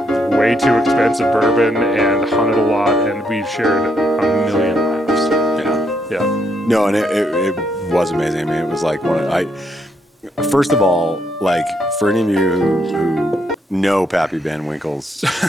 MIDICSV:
0, 0, Header, 1, 2, 480
1, 0, Start_track
1, 0, Key_signature, -4, "major"
1, 0, Tempo, 559701
1, 1218, Time_signature, 4, 2, 24, 8
1, 11615, End_track
2, 0, Start_track
2, 0, Title_t, "Upright piano"
2, 0, Program_c, 0, 0
2, 68, Note_on_c, 0, 68, 80
2, 71, Note_on_c, 0, 73, 81
2, 71, Note_on_c, 0, 77, 90
2, 72, Note_on_c, 0, 65, 76
2, 73, Note_on_c, 0, 61, 82
2, 199, Note_off_c, 0, 68, 0
2, 201, Note_off_c, 0, 61, 0
2, 201, Note_off_c, 0, 65, 0
2, 201, Note_off_c, 0, 73, 0
2, 201, Note_off_c, 0, 77, 0
2, 268, Note_on_c, 0, 61, 89
2, 270, Note_on_c, 0, 77, 94
2, 272, Note_on_c, 0, 65, 81
2, 274, Note_on_c, 0, 68, 74
2, 275, Note_on_c, 0, 73, 77
2, 456, Note_off_c, 0, 61, 0
2, 457, Note_off_c, 0, 65, 0
2, 457, Note_off_c, 0, 77, 0
2, 459, Note_off_c, 0, 68, 0
2, 459, Note_off_c, 0, 73, 0
2, 530, Note_on_c, 0, 65, 102
2, 530, Note_on_c, 0, 80, 71
2, 534, Note_on_c, 0, 68, 99
2, 536, Note_on_c, 0, 73, 95
2, 537, Note_on_c, 0, 61, 107
2, 537, Note_on_c, 0, 77, 120
2, 669, Note_off_c, 0, 65, 0
2, 672, Note_off_c, 0, 68, 0
2, 672, Note_off_c, 0, 73, 0
2, 673, Note_off_c, 0, 61, 0
2, 673, Note_off_c, 0, 77, 0
2, 718, Note_off_c, 0, 80, 0
2, 735, Note_on_c, 0, 61, 112
2, 737, Note_on_c, 0, 77, 118
2, 738, Note_on_c, 0, 65, 101
2, 738, Note_on_c, 0, 73, 108
2, 739, Note_on_c, 0, 68, 97
2, 929, Note_off_c, 0, 61, 0
2, 930, Note_off_c, 0, 65, 0
2, 930, Note_off_c, 0, 68, 0
2, 930, Note_off_c, 0, 73, 0
2, 931, Note_off_c, 0, 77, 0
2, 1027, Note_on_c, 0, 68, 76
2, 1028, Note_on_c, 0, 61, 88
2, 1031, Note_on_c, 0, 65, 81
2, 1032, Note_on_c, 0, 73, 79
2, 1033, Note_on_c, 0, 77, 98
2, 1157, Note_off_c, 0, 68, 0
2, 1158, Note_off_c, 0, 61, 0
2, 1159, Note_off_c, 0, 65, 0
2, 1160, Note_off_c, 0, 73, 0
2, 1160, Note_off_c, 0, 77, 0
2, 1211, Note_on_c, 0, 62, 105
2, 1213, Note_on_c, 0, 65, 102
2, 1215, Note_on_c, 0, 68, 87
2, 1218, Note_on_c, 0, 70, 100
2, 1219, Note_on_c, 0, 74, 107
2, 1406, Note_off_c, 0, 62, 0
2, 1407, Note_off_c, 0, 65, 0
2, 1408, Note_off_c, 0, 68, 0
2, 1410, Note_off_c, 0, 70, 0
2, 1410, Note_off_c, 0, 74, 0
2, 1500, Note_on_c, 0, 62, 83
2, 1502, Note_on_c, 0, 65, 85
2, 1502, Note_on_c, 0, 68, 79
2, 1503, Note_on_c, 0, 70, 83
2, 1504, Note_on_c, 0, 74, 91
2, 1633, Note_off_c, 0, 62, 0
2, 1635, Note_off_c, 0, 65, 0
2, 1635, Note_off_c, 0, 68, 0
2, 1635, Note_off_c, 0, 70, 0
2, 1635, Note_off_c, 0, 74, 0
2, 1694, Note_on_c, 0, 65, 81
2, 1698, Note_on_c, 0, 62, 95
2, 1698, Note_on_c, 0, 68, 88
2, 1702, Note_on_c, 0, 70, 89
2, 1704, Note_on_c, 0, 74, 106
2, 1887, Note_off_c, 0, 65, 0
2, 1889, Note_off_c, 0, 62, 0
2, 1889, Note_off_c, 0, 68, 0
2, 1891, Note_off_c, 0, 70, 0
2, 1892, Note_off_c, 0, 74, 0
2, 1985, Note_on_c, 0, 65, 85
2, 1986, Note_on_c, 0, 74, 101
2, 1987, Note_on_c, 0, 62, 84
2, 1987, Note_on_c, 0, 68, 81
2, 1988, Note_on_c, 0, 70, 86
2, 2116, Note_off_c, 0, 62, 0
2, 2116, Note_off_c, 0, 65, 0
2, 2116, Note_off_c, 0, 68, 0
2, 2116, Note_off_c, 0, 74, 0
2, 2117, Note_off_c, 0, 70, 0
2, 2161, Note_on_c, 0, 62, 84
2, 2161, Note_on_c, 0, 65, 79
2, 2164, Note_on_c, 0, 70, 78
2, 2165, Note_on_c, 0, 68, 74
2, 2166, Note_on_c, 0, 74, 100
2, 2360, Note_off_c, 0, 65, 0
2, 2361, Note_off_c, 0, 62, 0
2, 2362, Note_off_c, 0, 68, 0
2, 2362, Note_off_c, 0, 70, 0
2, 2363, Note_off_c, 0, 74, 0
2, 2451, Note_on_c, 0, 62, 103
2, 2451, Note_on_c, 0, 68, 94
2, 2452, Note_on_c, 0, 70, 93
2, 2454, Note_on_c, 0, 65, 97
2, 2459, Note_on_c, 0, 74, 122
2, 2588, Note_off_c, 0, 62, 0
2, 2588, Note_off_c, 0, 68, 0
2, 2588, Note_off_c, 0, 70, 0
2, 2589, Note_off_c, 0, 65, 0
2, 2592, Note_off_c, 0, 74, 0
2, 2656, Note_on_c, 0, 80, 64
2, 2660, Note_on_c, 0, 72, 57
2, 2786, Note_on_c, 0, 82, 70
2, 2790, Note_off_c, 0, 80, 0
2, 2792, Note_off_c, 0, 72, 0
2, 2794, Note_on_c, 0, 74, 58
2, 2925, Note_off_c, 0, 82, 0
2, 2929, Note_off_c, 0, 74, 0
2, 2933, Note_on_c, 0, 80, 72
2, 2943, Note_on_c, 0, 72, 61
2, 3028, Note_off_c, 0, 80, 0
2, 3034, Note_off_c, 0, 72, 0
2, 3034, Note_on_c, 0, 77, 65
2, 3036, Note_on_c, 0, 68, 56
2, 3117, Note_on_c, 0, 58, 96
2, 3120, Note_on_c, 0, 63, 97
2, 3120, Note_on_c, 0, 67, 94
2, 3120, Note_on_c, 0, 70, 93
2, 3122, Note_on_c, 0, 75, 114
2, 3262, Note_off_c, 0, 77, 0
2, 3263, Note_off_c, 0, 68, 0
2, 3318, Note_off_c, 0, 58, 0
2, 3319, Note_off_c, 0, 63, 0
2, 3319, Note_off_c, 0, 67, 0
2, 3319, Note_off_c, 0, 70, 0
2, 3320, Note_off_c, 0, 75, 0
2, 3400, Note_on_c, 0, 58, 82
2, 3402, Note_on_c, 0, 63, 76
2, 3403, Note_on_c, 0, 67, 82
2, 3405, Note_on_c, 0, 70, 77
2, 3405, Note_on_c, 0, 75, 94
2, 3542, Note_off_c, 0, 58, 0
2, 3543, Note_off_c, 0, 63, 0
2, 3543, Note_off_c, 0, 67, 0
2, 3544, Note_off_c, 0, 70, 0
2, 3544, Note_off_c, 0, 75, 0
2, 3616, Note_on_c, 0, 63, 82
2, 3616, Note_on_c, 0, 75, 104
2, 3617, Note_on_c, 0, 58, 90
2, 3618, Note_on_c, 0, 70, 84
2, 3621, Note_on_c, 0, 67, 83
2, 3806, Note_off_c, 0, 63, 0
2, 3807, Note_off_c, 0, 58, 0
2, 3807, Note_off_c, 0, 70, 0
2, 3807, Note_off_c, 0, 75, 0
2, 3809, Note_off_c, 0, 67, 0
2, 3888, Note_on_c, 0, 58, 87
2, 3888, Note_on_c, 0, 67, 80
2, 3889, Note_on_c, 0, 63, 78
2, 3892, Note_on_c, 0, 70, 76
2, 3895, Note_on_c, 0, 73, 89
2, 4025, Note_off_c, 0, 58, 0
2, 4025, Note_off_c, 0, 67, 0
2, 4026, Note_off_c, 0, 63, 0
2, 4027, Note_off_c, 0, 70, 0
2, 4029, Note_off_c, 0, 73, 0
2, 4073, Note_on_c, 0, 58, 84
2, 4075, Note_on_c, 0, 63, 73
2, 4077, Note_on_c, 0, 67, 77
2, 4078, Note_on_c, 0, 70, 82
2, 4081, Note_on_c, 0, 75, 93
2, 4275, Note_off_c, 0, 58, 0
2, 4276, Note_off_c, 0, 63, 0
2, 4277, Note_off_c, 0, 67, 0
2, 4277, Note_off_c, 0, 70, 0
2, 4279, Note_off_c, 0, 75, 0
2, 4355, Note_on_c, 0, 58, 105
2, 4360, Note_on_c, 0, 63, 96
2, 4360, Note_on_c, 0, 67, 100
2, 4360, Note_on_c, 0, 75, 117
2, 4363, Note_on_c, 0, 70, 91
2, 4499, Note_off_c, 0, 58, 0
2, 4501, Note_off_c, 0, 63, 0
2, 4501, Note_off_c, 0, 67, 0
2, 4501, Note_off_c, 0, 75, 0
2, 4503, Note_off_c, 0, 70, 0
2, 4549, Note_on_c, 0, 58, 110
2, 4553, Note_on_c, 0, 63, 99
2, 4555, Note_on_c, 0, 70, 104
2, 4557, Note_on_c, 0, 75, 126
2, 4558, Note_on_c, 0, 67, 100
2, 4753, Note_off_c, 0, 58, 0
2, 4755, Note_off_c, 0, 63, 0
2, 4756, Note_off_c, 0, 70, 0
2, 4757, Note_off_c, 0, 67, 0
2, 4757, Note_off_c, 0, 75, 0
2, 4843, Note_on_c, 0, 58, 90
2, 4843, Note_on_c, 0, 63, 76
2, 4844, Note_on_c, 0, 70, 78
2, 4845, Note_on_c, 0, 75, 93
2, 4847, Note_on_c, 0, 67, 82
2, 4982, Note_off_c, 0, 63, 0
2, 4983, Note_off_c, 0, 58, 0
2, 4983, Note_off_c, 0, 70, 0
2, 4984, Note_off_c, 0, 75, 0
2, 4985, Note_off_c, 0, 67, 0
2, 5036, Note_on_c, 0, 72, 88
2, 5304, Note_off_c, 0, 72, 0
2, 5313, Note_on_c, 0, 44, 52
2, 5314, Note_on_c, 0, 51, 46
2, 5317, Note_on_c, 0, 72, 118
2, 5322, Note_on_c, 0, 60, 59
2, 5966, Note_off_c, 0, 44, 0
2, 5967, Note_off_c, 0, 51, 0
2, 5969, Note_off_c, 0, 72, 0
2, 5971, Note_off_c, 0, 60, 0
2, 6002, Note_on_c, 0, 75, 93
2, 6270, Note_off_c, 0, 75, 0
2, 6285, Note_on_c, 0, 72, 101
2, 6473, Note_off_c, 0, 72, 0
2, 6495, Note_on_c, 0, 70, 92
2, 6781, Note_on_c, 0, 68, 93
2, 6786, Note_off_c, 0, 70, 0
2, 6973, Note_on_c, 0, 65, 83
2, 6981, Note_off_c, 0, 68, 0
2, 7253, Note_off_c, 0, 65, 0
2, 7266, Note_on_c, 0, 65, 86
2, 7464, Note_off_c, 0, 65, 0
2, 7466, Note_on_c, 0, 68, 85
2, 7734, Note_on_c, 0, 49, 57
2, 7741, Note_on_c, 0, 56, 50
2, 7748, Note_on_c, 0, 65, 64
2, 7751, Note_off_c, 0, 68, 0
2, 7761, Note_on_c, 0, 73, 90
2, 8196, Note_off_c, 0, 73, 0
2, 8379, Note_off_c, 0, 49, 0
2, 8382, Note_off_c, 0, 56, 0
2, 8386, Note_off_c, 0, 65, 0
2, 8899, Note_on_c, 0, 50, 53
2, 8899, Note_on_c, 0, 74, 88
2, 8901, Note_on_c, 0, 56, 48
2, 8906, Note_on_c, 0, 62, 57
2, 8962, Note_off_c, 0, 74, 0
2, 9174, Note_on_c, 0, 74, 114
2, 9626, Note_off_c, 0, 50, 0
2, 9627, Note_off_c, 0, 56, 0
2, 9630, Note_off_c, 0, 62, 0
2, 9819, Note_off_c, 0, 74, 0
2, 9835, Note_on_c, 0, 77, 96
2, 10121, Note_on_c, 0, 74, 90
2, 10137, Note_off_c, 0, 77, 0
2, 10330, Note_on_c, 0, 72, 86
2, 10333, Note_off_c, 0, 74, 0
2, 10596, Note_off_c, 0, 72, 0
2, 10602, Note_on_c, 0, 70, 98
2, 10810, Note_on_c, 0, 67, 81
2, 10813, Note_off_c, 0, 70, 0
2, 10820, Note_on_c, 0, 51, 49
2, 10828, Note_on_c, 0, 55, 47
2, 10830, Note_on_c, 0, 58, 59
2, 11083, Note_off_c, 0, 67, 0
2, 11096, Note_on_c, 0, 67, 88
2, 11162, Note_off_c, 0, 51, 0
2, 11166, Note_off_c, 0, 55, 0
2, 11167, Note_off_c, 0, 58, 0
2, 11291, Note_on_c, 0, 65, 88
2, 11300, Note_off_c, 0, 67, 0
2, 11573, Note_on_c, 0, 70, 98
2, 11585, Note_off_c, 0, 65, 0
2, 11615, Note_off_c, 0, 70, 0
2, 11615, End_track
0, 0, End_of_file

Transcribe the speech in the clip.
way too expensive bourbon and hunted a lot, and we shared a million laughs. Yeah. Yeah, No, and it, it, it was amazing. I mean, it was like one of I. First of all, like for any of you who who know Pappy Van Winkle's